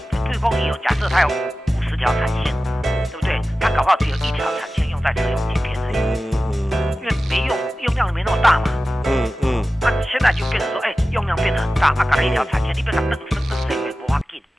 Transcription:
0.12 C2 A2, kick, closed hi-hat, cabasa
0.33 closed hi-hat, cabasa
0.51 D2 B2 G4 C5 E5, closed hi-hat, cabasa
0.73 cabasa
0.90 C2, kick, cross-stick, closed hi-hat, cabasa, long guiro
1.10 C3, closed hi-hat, cabasa
1.28 B2 G4 C5 E5, closed hi-hat, cabasa
1.50 cabasa
1.67 A1, kick, closed hi-hat, cabasa
1.88 cabasa
2.06 A1 B2 A4 C5 E5, closed hi-hat, cabasa
2.27 A2, closed hi-hat, cabasa
2.45 C2 B2, kick, cross-stick, closed hi-hat, cabasa
2.64 B2, closed hi-hat, cabasa
2.83 B1 G2 A4 C5 E5, closed hi-hat, cabasa
3.05 closed hi-hat, cabasa
3.22 A1 A2, kick, closed hi-hat, cabasa
3.43 closed hi-hat, cabasa
3.61 G1 B2 A4 C5 E5, closed hi-hat, cabasa
3.83 cabasa
4.00 A1, kick, cross-stick, closed hi-hat, cabasa, long guiro
4.20 D3, closed hi-hat, cabasa
4.39 E3 A4 C5 E5, open hi-hat, cabasa
4.59 muted clean electric guitar stroke, cabasa
4.78 E1, kick, closed hi-hat, cabasa
4.97 cabasa
5.16 A1 B2 G4 B4 E5, closed hi-hat, cabasa
5.36 A2, closed hi-hat, cabasa
5.55 G1 B2, kick, cross-stick, closed hi-hat, cabasa
5.74 B2, closed hi-hat, cabasa
5.93 B1 G2 G4 B4 E5, closed hi-hat, cabasa
6.15 closed hi-hat, cabasa
6.32 C2 A2, kick, closed hi-hat, cabasa
6.53 closed hi-hat, cabasa
6.71 D2 B2 G4 C5 E5, closed hi-hat, cabasa
6.92 cabasa
7.10 C2, kick, cross-stick, closed hi-hat, cabasa, long guiro
7.30 C3, closed hi-hat, cabasa
7.48 B2 G4 C5 E5, closed hi-hat, cabasa
7.69 cabasa
7.88 A1, kick, closed hi-hat, cabasa
8.07 cabasa
8.26 A1 B2 A4 C5 E5, closed hi-hat, cabasa
8.47 A2, closed hi-hat, cabasa
8.66 C2 B2, kick, cross-stick, closed hi-hat, cabasa
8.85 B2, closed hi-hat, cabasa
9.04 B1 G2 A4 C5 E5, closed hi-hat, cabasa
9.25 closed hi-hat, cabasa
9.42 A1 A2, kick, closed hi-hat, cabasa
9.63 closed hi-hat, cabasa
9.81 G1 B2 A4 C5 E5, closed hi-hat, cabasa
10.02 cabasa
10.20 A1, kick, cross-stick, closed hi-hat, cabasa, long guiro
10.40 C3, closed hi-hat, cabasa
10.59 B2 A4 C5 E5, closed hi-hat, cabasa
10.80 muted clean electric guitar stroke, cabasa
10.98 E1, kick, closed hi-hat, cabasa
11.17 cabasa
11.37 A1 B2 G4 B4 E5, closed hi-hat, cabasa
11.57 A2, closed hi-hat, cabasa
11.76 G1 B2, kick, cross-stick, closed hi-hat, cabasa
11.96 B2, closed hi-hat, cabasa
12.15 B1 G2 G4 B4 E5, closed hi-hat, cabasa
12.36 closed hi-hat, cabasa
12.53 C2 A2, kick, closed hi-hat, cabasa
12.74 closed hi-hat, cabasa
12.92 D2 B2 E4 G4 C5, closed hi-hat, cabasa
13.13 cabasa
13.31 C2, kick, cross-stick, closed hi-hat, cabasa, long guiro
13.51 C3, closed hi-hat, cabasa
13.70 B2 E4 G4 C5, closed hi-hat, cabasa
13.91 cabasa
14.08 A1, kick, closed hi-hat, cabasa

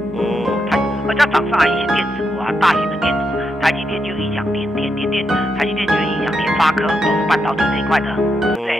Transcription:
Already playing: C2 F#3 G#3 G#4 D#5 C6 D#6
0.18 F#3 G#3 G#4
0.45 G#3 G#4 C5 C6
0.71 C#2 C#5 G#5 C#6
1.04 G#3 G#4
1.33 F3 G#3 G#4
1.60 G#3 G#4 F5 F6
1.89 C2 G#5 D#6 G#6
2.19 G#3 G#4
2.48 D#3 G#3 G#4
2.73 G#3 G#4 D#5 D#6
3.02 C#2 F5 C#6 F6
3.33 G#3 G#4
3.61 C#3 G#3 G#4
3.91 G#3 G#4
4.18 G#2
4.46 G#3 G#4
4.75 C#3 G#3 G#4
5.03 G#3 G#4
5.29 C2 F#5 D#6 F#6
5.60 G#3 G#4
5.88 D#3 G#3 G#4 G#5 D#6 G#6
6.19 G#3 G#4
6.33 A#5 A#6
6.47 C2 C6 G#6 C7
6.76 G#3 G#4
6.89 G#5 G#6
7.02 D#3 G#3 G#4 A#5 A#6
7.32 G#3 G#4
7.59 C#2 G#5 F6 G#6
7.89 G#3 G#4
8.17 F3 G#3 G#4
8.42 G#3 G#4 F#5 F#6

